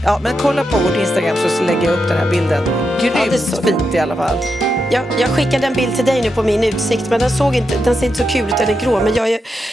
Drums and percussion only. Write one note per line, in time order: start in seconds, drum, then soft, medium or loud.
0.39 hi-hat pedal medium
0.39 ride medium
0.71 kick medium
0.71 crash medium
1.36 hi-hat pedal medium
1.36 ride medium
1.68 ride soft
1.84 kick soft
1.84 ride medium
2.33 hi-hat pedal medium
2.33 ride medium
2.66 ride soft
2.98 snare medium
3.14 snare medium
3.31 hi-hat pedal medium
3.31 high tom medium
3.47 high tom medium
3.63 high tom medium
3.79 kick medium
3.79 crash medium
4.28 kick soft
4.28 hi-hat pedal medium
4.28 ride medium
4.44 snare soft
4.60 snare soft
4.60 ride medium
4.77 kick soft
5.10 snare soft
5.26 kick soft
5.26 hi-hat pedal medium
5.26 ride medium
5.58 ride soft
5.74 kick soft
5.74 ride medium
6.07 ride medium
6.22 kick soft
6.22 hi-hat pedal medium
6.22 ride medium
6.71 kick soft
6.71 ride medium
7.20 kick soft
7.20 hi-hat pedal medium
7.20 ride medium
7.53 ride soft
7.69 kick soft
7.69 snare soft
7.69 ride medium
8.01 kick medium
8.18 kick soft
8.18 hi-hat pedal medium
8.18 ride medium
8.50 ride soft
8.66 kick soft
8.66 ride medium
9.15 kick soft
9.15 hi-hat pedal medium
9.15 ride medium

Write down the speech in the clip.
Ja, men kolla på vårt Instagram så lägger jag upp den här bilden. Grymt ja, fint i alla fall. Jag, jag skickade en bild till dig nu på min utsikt men den, såg inte, den ser inte så kul ut, den är grå. Men jag är,